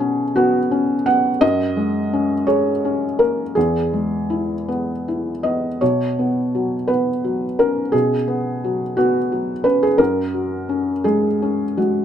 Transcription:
0.00 1.38 B2 soft
0.00 0.22 F#3 soft
0.00 0.37 B3 soft
0.00 0.57 C#4 soft
0.00 0.34 G#4 medium
0.36 0.93 B3 soft
0.36 1.07 F#4 medium
0.71 1.28 C#4 soft
1.06 1.42 B3 soft
1.06 1.42 F#5 medium
1.41 3.51 F#2 medium
1.41 2.47 D#5 loud
1.77 2.33 G#3 soft
2.13 2.69 C#4 soft
2.47 3.04 G#4 soft
2.47 3.18 C#5 medium
2.85 3.42 C#4 soft
3.19 3.56 A#3 soft
3.19 3.55 A#4 medium
3.55 5.77 E2 soft
3.55 4.68 G#4 medium
3.93 4.53 G#3 soft
4.30 4.90 E4 soft
4.68 5.29 B3 soft
5.08 5.67 E4 soft
5.43 5.81 B3 soft
5.43 5.80 D#5 medium
5.81 7.89 B2 soft
5.81 6.88 C#5 medium
6.19 6.75 B3 soft
6.55 7.10 F#3 soft
6.88 7.45 B3 soft
6.88 7.58 B4 medium
7.24 7.80 F#3 soft
7.59 8.15 C#4 soft
7.59 7.93 A#4 medium
7.92 9.95 B2 soft
7.92 8.95 G#4 medium
8.28 8.82 B3 soft
8.64 9.17 F#3 soft
8.97 9.52 B3 soft
8.97 9.65 F#4 medium
9.32 9.86 F#3 soft
9.64 9.99 C#4 soft
9.64 9.81 B4 medium
9.83 10.00 G#4 medium
9.98 12.04 F#2 soft
9.98 11.05 A#4 medium
10.34 10.91 F#3 soft
10.69 11.27 C#4 soft
11.04 11.64 G#3 soft
11.04 11.79 G#4 medium
11.42 12.03 C#4 soft
11.77 12.04 G#3 soft
11.77 12.04 F#4 soft

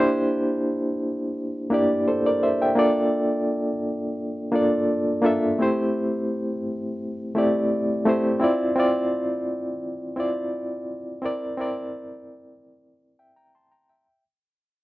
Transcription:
0.00 0.90 A#3 medium
0.00 0.90 D4 medium
0.00 0.91 E4 medium
0.00 0.91 G4 medium
0.00 0.92 C5 loud
1.70 2.19 A#3 medium
1.70 2.19 D4 medium
1.70 2.20 E4 medium
1.70 2.20 G4 medium
1.74 2.08 D5 medium
2.08 2.26 A4 medium
2.08 2.26 C5 medium
2.26 2.42 A#4 medium
2.26 2.42 D5 medium
2.43 2.61 C5 medium
2.43 2.61 E5 medium
2.62 2.95 E5 medium
2.62 2.95 G5 medium
2.75 3.72 A#3 medium
2.75 3.72 D4 medium
2.75 3.72 F4 medium
2.75 3.73 A4 medium
2.75 3.73 D5 loud
4.52 5.01 A#3 medium
4.52 5.01 D4 medium
4.52 5.02 F4 medium
4.52 5.02 A4 medium
4.52 5.03 D5 medium
5.22 5.48 A#3 medium
5.22 5.48 D4 medium
5.22 5.49 F4 medium
5.22 5.49 A4 medium
5.26 5.50 E5 medium
5.58 6.54 A3 medium
5.58 6.54 C4 medium
5.58 6.55 E4 medium
5.58 6.55 G4 medium
5.58 6.56 C5 medium
7.35 7.83 A3 medium
7.35 7.84 C4 medium
7.35 7.84 E4 medium
7.35 7.85 G4 medium
7.35 7.85 D5 medium
8.05 8.30 A3 medium
8.05 8.31 C4 medium
8.05 8.31 E4 medium
8.05 8.32 G4 medium
8.05 8.32 C5 medium
8.40 8.65 C4 medium
8.40 8.66 E4 medium
8.40 8.67 F4 medium
8.40 8.67 D5 medium
8.75 9.71 C4 medium
8.75 9.72 E4 medium
8.75 9.73 F4 medium
8.80 9.73 D5 medium
10.16 10.88 C4 medium
10.16 10.88 E4 medium
10.16 10.89 F4 medium
10.16 10.89 D5 medium
11.22 11.47 C4 medium
11.22 11.48 E4 medium
11.22 11.49 A#4 medium
11.22 11.49 D5 medium
11.57 12.53 C4 medium
11.57 12.54 E4 medium
11.57 12.55 A#4 medium
11.57 12.55 D5 medium
13.19 13.35 E5 soft
13.19 13.35 G5 medium
13.36 13.54 G5 medium
13.36 13.54 A#5 medium
13.55 13.71 A5 medium
13.55 13.70 C6 medium
13.71 13.88 G5 soft
13.71 13.89 A#5 medium
13.89 14.23 E5 medium
13.89 14.23 G5 medium

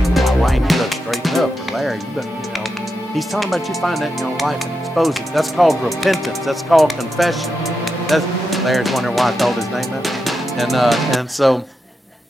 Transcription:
0.00 0.14 B1 loud
0.00 1.53 C3 medium
0.00 1.53 D#3 medium
0.00 1.53 G3 medium
0.00 1.53 D#4 medium
0.00 1.53 G4 medium
0.05 closed hi-hat medium
0.16 0.58 C2 loud
0.16 0.33 C4 loud
0.16 0.33 G4 medium
0.16 0.33 C5 loud
0.16 snare soft
0.16 closed hi-hat soft
0.26 closed hi-hat medium
0.48 kick medium
0.48 closed hi-hat medium
0.60 0.70 G2 loud
0.70 snare loud
0.70 closed hi-hat medium
0.92 finger snap medium
0.92 closed hi-hat medium
1.13 finger snap medium
1.13 closed hi-hat medium
1.25 snare soft
1.25 closed hi-hat soft
1.35 1.47 C4 medium
1.35 1.47 G4 medium
1.35 1.47 C5 loud
1.35 open hi-hat loud
1.57 3.29 A#2 medium
1.57 3.29 G3 medium
1.57 5.01 A3 medium
1.57 3.29 D4 medium
1.57 5.01 A4 medium
1.57 closed hi-hat medium
1.57 crash medium
1.68 finger snap medium
1.79 closed hi-hat soft
1.90 closed hi-hat soft
2.00 closed hi-hat medium
2.22 closed hi-hat soft
2.44 closed hi-hat medium
2.55 finger snap medium
2.66 finger snap medium
2.66 closed hi-hat medium
2.77 finger snap soft
2.87 closed hi-hat medium
3.31 6.75 C3 medium
3.31 5.03 F3 medium
3.31 5.03 F4 medium
3.31 closed hi-hat medium
3.42 finger snap medium
3.53 closed hi-hat medium
3.64 closed hi-hat soft
3.74 closed hi-hat medium
3.96 closed hi-hat soft
4.18 closed hi-hat medium
4.40 finger snap medium
4.40 closed hi-hat soft
4.61 finger snap soft
4.61 closed hi-hat medium
5.05 6.77 D#3 medium
5.05 6.77 G3 medium
5.05 6.77 D#4 medium
5.05 6.77 G4 medium
5.05 closed hi-hat medium
5.05 riser medium
5.16 finger snap medium
5.26 closed hi-hat soft
5.38 closed hi-hat soft
5.48 closed hi-hat medium
5.70 closed hi-hat soft
5.92 closed hi-hat medium
6.03 finger snap medium
6.13 finger snap medium
6.13 closed hi-hat medium
6.25 finger snap soft
6.35 closed hi-hat medium
6.79 8.51 A#2 medium
6.79 8.51 D3 medium
6.79 8.51 F3 medium
6.79 8.51 D4 medium
6.79 8.51 F4 medium
6.79 closed hi-hat medium
6.90 finger snap medium
7.00 closed hi-hat soft
7.12 closed hi-hat soft
7.22 closed hi-hat medium
7.44 closed hi-hat soft
7.66 closed hi-hat medium
7.87 finger snap medium
7.87 closed hi-hat soft
8.09 finger snap soft
8.09 closed hi-hat medium
8.53 10.25 A#2 medium
8.53 10.25 G3 medium
8.53 11.16 A3 medium
8.53 10.25 D4 medium
8.53 10.25 G4 medium
8.53 snare soft
8.53 closed hi-hat medium
8.53 riser medium
8.74 closed hi-hat soft
8.86 snare soft
8.86 closed hi-hat soft
8.96 closed hi-hat medium
9.18 snare medium
9.18 closed hi-hat medium
9.39 snare soft
9.39 closed hi-hat medium
9.61 closed hi-hat medium
9.83 closed hi-hat medium
10.05 snare medium
10.05 open hi-hat medium
10.26 11.16 C3 medium
10.26 11.16 F3 medium
10.26 11.16 F4 medium
10.26 11.16 A4 medium
10.26 snare medium
10.26 closed hi-hat medium
10.48 closed hi-hat medium
10.60 closed hi-hat soft
10.70 closed hi-hat medium
10.92 snare medium
10.92 closed hi-hat medium

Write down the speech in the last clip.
Wayne, you better straighten up, or Larry, you better, you know. He's talking about you find that in your own life and expose it. That's called repentance. That's called confession. That's, Larry's wondering why I called his name out. And, uh, and so